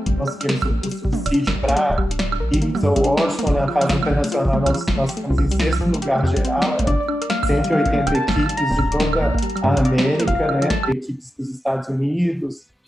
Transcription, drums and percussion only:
0.06 kick, closed hi-hat
0.10 kick
0.13 kick
0.16 kick
0.28 high woodblock
0.41 closed hi-hat, high woodblock
0.49 snare, closed hi-hat
0.62 kick, high woodblock
0.83 closed hi-hat
0.91 closed hi-hat
1.05 kick
1.13 mid tom
1.26 closed hi-hat, high woodblock
1.34 closed hi-hat
1.47 snare, high woodblock
1.55 kick
1.62 kick
1.68 kick, closed hi-hat
1.77 closed hi-hat
1.98 kick, high woodblock
2.11 closed hi-hat
2.19 snare, closed hi-hat
2.32 high woodblock
2.54 kick, closed hi-hat
2.62 closed hi-hat
2.75 mid tom, high woodblock
2.96 kick, closed hi-hat
3.04 closed hi-hat
3.17 snare
3.39 closed hi-hat, mid tom
3.47 kick, closed hi-hat
3.68 high woodblock
3.81 closed hi-hat, high woodblock
3.85 high woodblock
3.89 kick, snare, closed hi-hat, high woodblock
3.96 high woodblock
4.03 high woodblock
4.24 closed hi-hat
4.32 closed hi-hat
4.45 kick
4.53 mid tom
4.66 closed hi-hat, high woodblock
4.70 high woodblock
4.74 closed hi-hat, high woodblock
4.81 high woodblock
4.88 kick, snare
5.09 closed hi-hat
5.17 closed hi-hat
5.38 kick, high woodblock
5.51 closed hi-hat
5.60 snare, closed hi-hat
5.73 high woodblock
5.81 kick
5.94 closed hi-hat
6.02 closed hi-hat
6.15 high woodblock
6.21 high woodblock
6.28 high woodblock
6.37 kick, closed hi-hat
6.45 closed hi-hat
6.62 snare
6.79 kick, closed hi-hat, mid tom
6.87 kick, closed hi-hat
7.08 high woodblock
7.22 closed hi-hat, high woodblock
7.30 snare, closed hi-hat
7.43 kick, high woodblock
7.64 closed hi-hat
7.85 kick, closed hi-hat
7.94 mid tom
8.07 closed hi-hat, high woodblock
8.15 closed hi-hat
8.28 snare, high woodblock
8.30 high woodblock
8.32 high woodblock
8.34 kick, high woodblock
8.36 high woodblock
8.39 high woodblock
8.43 high woodblock
8.46 closed hi-hat, high woodblock
8.57 closed hi-hat
8.79 kick, high woodblock
8.92 closed hi-hat
9.00 snare, closed hi-hat
9.13 high woodblock
9.34 kick
9.38 closed hi-hat
9.42 closed hi-hat
9.50 closed hi-hat
9.56 closed hi-hat, high woodblock
9.64 mid tom
9.77 kick, closed hi-hat
9.85 closed hi-hat
9.98 snare
10.20 closed hi-hat, mid tom
10.28 kick, closed hi-hat
10.49 high woodblock
10.62 closed hi-hat, high woodblock
10.70 kick, snare, closed hi-hat
10.83 high woodblock

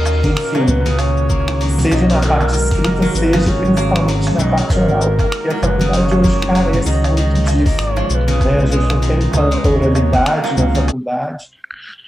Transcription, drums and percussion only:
0.06 cabasa, low woodblock
0.23 kick, open hi-hat, high conga, cabasa
0.37 finger snap, open hi-hat, cabasa
0.55 high bongo, cabasa, low woodblock
0.68 low conga, cabasa
0.86 open hi-hat, high conga, cabasa
0.99 open hi-hat, cabasa, low woodblock
1.17 cabasa
1.30 kick, high conga, cabasa
1.48 finger snap, open hi-hat, high bongo, cabasa, low woodblock
1.61 open hi-hat, cabasa
1.78 open hi-hat, high conga, low conga, cabasa
1.91 high bongo, cabasa, low woodblock
2.10 open hi-hat, cabasa
2.22 open hi-hat, cabasa
2.41 high conga, cabasa, low woodblock
2.53 cabasa
2.71 kick, open hi-hat, high conga, cabasa
2.84 finger snap, open hi-hat, cabasa, low woodblock
3.02 high bongo, cabasa
3.15 cabasa
3.33 open hi-hat, high conga, cabasa, low woodblock
3.46 kick, open hi-hat, cabasa
3.65 high conga, cabasa
3.77 high bongo, cabasa, low woodblock
3.96 finger snap, open hi-hat, cabasa
4.09 open hi-hat, cabasa
4.27 open hi-hat, cabasa, low woodblock
4.38 high conga, low conga, cabasa
4.58 open hi-hat, cabasa
4.70 kick, open hi-hat, cabasa, low woodblock
4.88 high conga, cabasa
5.01 cabasa
5.19 kick, open hi-hat, high conga, cabasa, low woodblock
5.32 finger snap, open hi-hat, cabasa
5.50 high bongo, cabasa
5.63 low conga, cabasa, low woodblock
5.80 open hi-hat, high conga, cabasa
5.93 open hi-hat, cabasa
6.11 cabasa, low woodblock
6.24 kick, high conga, cabasa
6.42 finger snap, open hi-hat, high bongo, cabasa
6.55 open hi-hat, cabasa, low woodblock
6.73 open hi-hat, high conga, low conga, cabasa
6.86 high bongo, cabasa
7.04 open hi-hat, cabasa, low woodblock
7.17 open hi-hat, cabasa
7.35 open hi-hat, high conga, cabasa
7.48 cabasa, low woodblock
7.65 kick, open hi-hat, high conga, cabasa
7.79 finger snap, open hi-hat, cabasa
7.96 high bongo, cabasa, low woodblock
8.10 cabasa
8.28 open hi-hat, high conga, cabasa
8.41 kick, open hi-hat, cabasa, low woodblock
8.59 high conga, cabasa
8.71 high bongo, cabasa
8.90 finger snap, open hi-hat, cabasa, low woodblock
9.03 open hi-hat, cabasa
9.21 open hi-hat, cabasa
9.33 high conga, low conga, cabasa, low woodblock
9.52 open hi-hat, cabasa
9.64 kick, open hi-hat, cabasa
9.82 high conga, cabasa
9.95 cabasa, low woodblock
10.13 kick, open hi-hat, high conga, cabasa
10.26 finger snap, open hi-hat, cabasa
10.44 high bongo, cabasa, low woodblock
10.57 low conga, cabasa
10.75 open hi-hat, high conga, cabasa
10.88 open hi-hat, cabasa, low woodblock

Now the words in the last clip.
enfim, seja na parte escrita, seja principalmente na parte oral, porque a faculdade hoje carece muito disso. Né? A gente não tem tanta oralidade na faculdade.